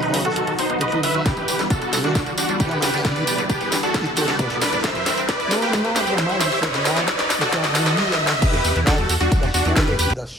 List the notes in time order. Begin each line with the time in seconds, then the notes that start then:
Already playing: B2 D#3 F#3 D#4 F#4 B4, riser
0.03 B1 D#4, closed hi-hat
0.14 B1 F#3, open hi-hat
0.25 B1 F#4 A4, closed hi-hat
0.36 D#3, closed hi-hat
0.47 B1 D#3, closed hi-hat
0.59 B1 C4 D#4 C5, open hi-hat
0.70 B1 B3, closed hi-hat
0.81 F#4 B4 D#5, closed hi-hat
0.92 B1 D#4, closed hi-hat
1.03 B1 F#3 B4 E5, open hi-hat
1.15 B1 F#4, closed hi-hat
1.26 D3 E3 G3 B3 E4 G4 B4, kick, snare, closed hi-hat, tambourine
1.37 E2 D3, closed hi-hat, tambourine
1.48 E2 G4, open hi-hat, tambourine
1.59 E2 G3, snare, closed hi-hat, tambourine
1.70 D4 F#4 A4, kick, closed hi-hat, tambourine
1.82 E2 B3, closed hi-hat, tambourine
1.93 E2 E3, snare, open hi-hat, tambourine
2.04 E2 D4 F#4, closed hi-hat
2.15 D3, kick, snare, closed hi-hat, tambourine
2.26 E2 D3, closed hi-hat, tambourine
2.38 E2 D4 F#4 G4, open hi-hat, tambourine
2.49 E2 G3, closed hi-hat, tambourine
2.60 D4 G4 B4, kick, closed hi-hat, tambourine
2.71 F#2 B3, closed hi-hat, tambourine
2.82 E2 E3 G4 B4, snare, open hi-hat, tambourine
2.94 E2 D4, open hi-hat, tambourine
3.05 D3 B4 D5, kick, snare, closed hi-hat, tambourine
3.16 E2 D3, closed hi-hat, tambourine
3.27 E2 G4, open hi-hat, tambourine
3.38 E2 G3, closed hi-hat, tambourine
3.50 D4 G4 B4, kick, closed hi-hat, tambourine
3.61 E2 B3, closed hi-hat, tambourine
3.72 E2 E3, snare, open hi-hat, tambourine
3.83 E2 D4 F#4 A4, closed hi-hat, tambourine
3.94 D3, kick, snare, closed hi-hat, tambourine
4.06 E2 D3, closed hi-hat, tambourine
4.17 E2 F#4 G4 A4, open hi-hat, tambourine
4.28 E2 G3, snare, closed hi-hat, tambourine
4.39 D4 B4 D5, kick, closed hi-hat, tambourine
4.50 F#2 B3, closed hi-hat, tambourine
4.61 E2 E3 B4 D5, snare, open hi-hat, tambourine
4.73 E2 D4, closed hi-hat, tambourine
4.84 C3 E3 G4 C5 E5, kick, snare, closed hi-hat, tambourine
4.95 C2 E3, closed hi-hat, tambourine
5.06 C2 C4, snare, open hi-hat, tambourine
5.17 C2 C4, closed hi-hat, tambourine
5.29 G4 B4 D5, kick, snare, closed hi-hat, tambourine
5.40 C2 E4, closed hi-hat, tambourine
5.51 C2 G3, snare, open hi-hat, tambourine
5.62 C2 G4 B4, closed hi-hat, tambourine
5.73 E3, kick, snare, closed hi-hat, tambourine
5.85 C2 E3, closed hi-hat, tambourine
5.96 C2 C4 G4 B4, snare, open hi-hat, tambourine
6.07 C2 C4, closed hi-hat, tambourine
6.18 G4 C5 E5, kick, snare, closed hi-hat, tambourine
6.29 D2 E4, closed hi-hat, tambourine
6.41 G3 C5 E5, snare, open hi-hat, tambourine
6.52 C2 G4, open hi-hat, tambourine
6.63 B2 D#3 F#3 D#4 F#4 B4 D#5, kick, snare, closed hi-hat, tambourine
6.74 D#3, snare, closed hi-hat, tambourine
6.85 C4, snare, open hi-hat, tambourine
6.97 B3, snare, closed hi-hat, tambourine
7.08 D#4 F#4 B4, kick, snare, closed hi-hat, tambourine
7.19 D#4, snare, closed hi-hat, tambourine
7.30 F#3, snare, open hi-hat, tambourine
7.41 F#4 A4, snare, closed hi-hat, tambourine
7.53 D#3, kick, snare, closed hi-hat, tambourine
7.64 D#3, snare, open hi-hat, tambourine
7.75 C4 F#4 A4, snare, open hi-hat, tambourine
7.86 B3, snare, closed hi-hat, tambourine
7.97 snare
8.12 snare
8.27 snare
8.42 D3 G4 B4, kick, closed hi-hat, crash, tambourine
8.53 E2 G3, closed hi-hat, tambourine
8.64 E2 B3, open hi-hat, tambourine
8.76 E2 E3, closed hi-hat, tambourine
8.87 D4 F#4 A4, kick, snare, closed hi-hat, tambourine
8.98 E2 G3, closed hi-hat, tambourine
9.09 E2 G4, open hi-hat, tambourine
9.20 E2 G3 D4 F#4, closed hi-hat, tambourine
9.32 D3, kick, closed hi-hat, tambourine
9.43 E2 G3, closed hi-hat, tambourine
9.54 E2 B3 D4 F#4, open hi-hat, tambourine
9.65 E2 E3, closed hi-hat, tambourine
9.76 D4 G4 B4, kick, snare, closed hi-hat, tambourine
9.88 F#2 G3, closed hi-hat, tambourine
9.99 E2 G4 B4, open hi-hat, tambourine
10.10 E2 G3, closed hi-hat, tambourine